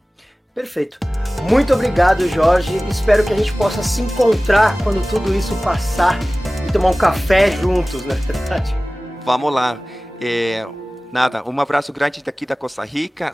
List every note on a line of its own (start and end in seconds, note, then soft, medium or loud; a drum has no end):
1.02 1.35 G1 loud
1.02 1.35 G3 medium
1.02 5.46 F4 medium
1.02 1.35 A4 medium
1.02 1.35 A#4 medium
1.02 8.59 C5 medium
1.02 1.35 F5 medium
1.02 1.35 G5 medium
1.02 8.59 C6 medium
1.02 kick loud
1.02 closed hi-hat medium
1.14 closed hi-hat medium
1.19 6.45 A#3 medium
1.25 closed hi-hat medium
1.25 open hi-hat loud
1.38 1.70 G1 loud
1.38 1.70 G3 medium
1.38 1.70 A4 medium
1.38 1.70 A#4 medium
1.38 1.70 F5 medium
1.38 1.70 A5 loud
1.38 snare soft
1.38 closed hi-hat medium
1.49 kick loud
1.49 snare loud
1.49 closed hi-hat medium
1.61 closed hi-hat soft
1.73 1.82 G1 loud
1.73 1.82 G3 medium
1.73 1.82 A4 medium
1.73 1.82 A#4 medium
1.73 1.82 F5 medium
1.73 1.82 G5 medium
1.73 closed hi-hat medium
1.73 open hi-hat medium
1.85 2.30 G1 medium
1.85 2.29 G3 medium
1.85 2.29 A4 medium
1.85 2.29 A#4 medium
1.85 2.29 F5 medium
1.85 2.29 G5 medium
1.85 closed hi-hat medium
1.96 kick loud
1.96 closed hi-hat medium
2.09 closed hi-hat soft
2.19 snare medium
2.19 closed hi-hat medium
2.19 open hi-hat loud
2.32 2.65 G1 medium
2.32 2.46 G3 medium
2.32 2.46 A4 medium
2.32 2.46 A#4 medium
2.32 2.46 F5 medium
2.32 2.46 G5 loud
2.32 closed hi-hat medium
2.43 7.31 A5 medium
2.43 kick loud
2.43 snare loud
2.43 closed hi-hat medium
2.56 closed hi-hat medium
2.67 2.88 G1 loud
2.67 2.88 G3 medium
2.67 2.88 A4 medium
2.67 2.88 A#4 medium
2.67 2.88 F5 medium
2.67 2.88 G5 medium
2.67 closed hi-hat medium
2.67 open hi-hat medium
2.79 closed hi-hat medium
2.91 3.24 G1 loud
2.91 3.05 G3 loud
2.91 3.05 A4 loud
2.91 3.05 A#4 loud
2.91 3.05 F5 medium
2.91 3.05 G5 loud
2.91 kick loud
2.91 closed hi-hat medium
3.03 closed hi-hat medium
3.14 closed hi-hat medium
3.14 open hi-hat loud
3.27 3.59 G1 loud
3.27 3.41 G3 medium
3.27 3.41 A4 medium
3.27 3.41 A#4 medium
3.27 3.41 F5 medium
3.27 3.41 G5 loud
3.27 closed hi-hat medium
3.37 kick loud
3.37 snare loud
3.37 closed hi-hat medium
3.50 closed hi-hat soft
3.61 3.71 G1 medium
3.61 3.71 G3 medium
3.61 3.71 A4 medium
3.61 3.71 A#4 medium
3.61 3.71 F5 medium
3.61 3.71 G5 loud
3.61 snare medium
3.61 closed hi-hat medium
3.61 open hi-hat loud
3.74 3.94 G1 loud
3.74 3.97 G3 medium
3.74 3.97 A4 medium
3.74 3.97 A#4 medium
3.74 3.97 F5 medium
3.74 3.97 A5 medium
3.74 closed hi-hat medium
3.85 kick loud
3.85 closed hi-hat medium
3.98 closed hi-hat soft
4.09 snare soft
4.09 closed hi-hat medium
4.09 open hi-hat loud
4.21 closed hi-hat medium
4.32 kick loud
4.32 snare loud
4.32 closed hi-hat medium
4.45 closed hi-hat medium
4.56 4.78 G2 loud
4.56 4.71 A#3 medium
4.56 4.71 A4 medium
4.56 4.71 A#4 medium
4.56 4.71 F5 medium
4.56 4.71 G5 medium
4.56 closed hi-hat medium
4.56 open hi-hat medium
4.68 snare soft
4.68 closed hi-hat medium
4.80 5.13 A#1 loud
4.80 5.13 A#3 medium
4.80 7.30 D4 medium
4.80 5.13 A4 medium
4.80 5.13 A#4 medium
4.80 5.13 D5 medium
4.80 5.13 F5 medium
4.80 kick loud
4.80 closed hi-hat medium
4.92 closed hi-hat medium
5.03 closed hi-hat medium
5.03 open hi-hat loud
5.16 5.48 A#1 loud
5.16 5.48 A#3 medium
5.16 5.48 A4 medium
5.16 5.48 A#4 medium
5.16 5.48 D5 medium
5.16 5.48 G5 loud
5.16 snare soft
5.16 closed hi-hat medium
5.26 kick loud
5.26 snare loud
5.26 closed hi-hat medium
5.39 closed hi-hat soft
5.51 5.60 A#1 loud
5.51 5.60 A#3 medium
5.51 5.60 A4 medium
5.51 5.60 A#4 medium
5.51 5.60 D5 medium
5.51 5.60 F5 medium
5.51 closed hi-hat medium
5.51 open hi-hat loud
5.63 6.08 A#1 medium
5.63 6.07 A#3 medium
5.63 6.07 A4 medium
5.63 6.07 A#4 medium
5.63 6.07 D5 medium
5.63 6.07 F5 medium
5.63 closed hi-hat medium
5.74 kick loud
5.74 closed hi-hat medium
5.87 closed hi-hat soft
5.97 snare medium
5.97 closed hi-hat medium
5.97 open hi-hat loud
6.10 6.43 A#1 medium
6.10 6.24 A#3 loud
6.10 6.24 A4 medium
6.10 6.24 A#4 medium
6.10 6.24 D5 medium
6.10 6.24 F5 loud
6.10 closed hi-hat medium
6.21 kick loud
6.21 snare loud
6.21 closed hi-hat medium
6.34 closed hi-hat medium
6.45 6.66 D2 loud
6.45 6.66 D3 medium
6.45 8.58 E4 medium
6.45 6.66 F#4 medium
6.45 6.66 C5 medium
6.45 6.66 D5 medium
6.45 6.66 E5 loud
6.45 closed hi-hat medium
6.45 open hi-hat medium
6.57 closed hi-hat medium
6.69 7.02 D2 loud
6.69 6.83 D3 loud
6.69 6.83 F#4 loud
6.69 6.83 C5 medium
6.69 6.83 D5 loud
6.69 6.83 E5 loud
6.69 kick loud
6.69 closed hi-hat medium
6.81 closed hi-hat medium
6.92 closed hi-hat medium
6.92 open hi-hat loud
7.05 7.37 D2 medium
7.05 7.19 D3 medium
7.05 7.19 F#4 medium
7.05 7.19 C5 medium
7.05 7.19 D5 medium
7.05 7.19 E5 loud
7.05 closed hi-hat medium
7.15 kick loud
7.15 snare loud
7.15 closed hi-hat medium
7.28 closed hi-hat soft
7.39 7.49 D2 loud
7.39 7.49 D3 medium
7.39 7.49 F#4 medium
7.39 7.49 C5 medium
7.39 7.49 D5 medium
7.39 7.49 E5 loud
7.39 snare medium
7.39 closed hi-hat medium
7.39 open hi-hat loud
7.52 7.72 D2 loud
7.52 7.75 D3 medium
7.52 7.75 F#4 medium
7.52 7.75 C5 medium
7.52 7.75 D5 medium
7.52 7.75 F#5 loud
7.52 closed hi-hat medium
7.63 kick loud
7.63 closed hi-hat medium
7.75 closed hi-hat soft
7.87 snare soft
7.87 closed hi-hat medium
7.87 open hi-hat loud
7.99 closed hi-hat medium
8.10 kick loud
8.10 snare loud
8.10 closed hi-hat medium
8.23 closed hi-hat medium
8.34 8.55 D2 loud
8.34 8.49 F#4 medium
8.34 8.49 C5 medium
8.34 8.49 D5 medium
8.34 8.49 E5 medium
8.34 closed hi-hat medium
8.34 open hi-hat medium
8.46 snare soft
8.46 closed hi-hat medium
8.58 8.80 G1 loud
8.58 10.43 F4 medium
8.58 8.75 A4 medium
8.58 8.75 A#4 medium
8.58 8.75 F5 medium
8.58 8.75 G5 loud
8.58 kick loud
8.65 10.43 A#4 medium
8.72 10.43 A5 medium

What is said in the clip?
Perfeito. Muito obrigado, Jorge. Espero que a gente possa se encontrar quando tudo isso passar e tomar um café juntos, na verdade. Vamos lá. É, Nada, um abraço grande daqui da Costa Rica.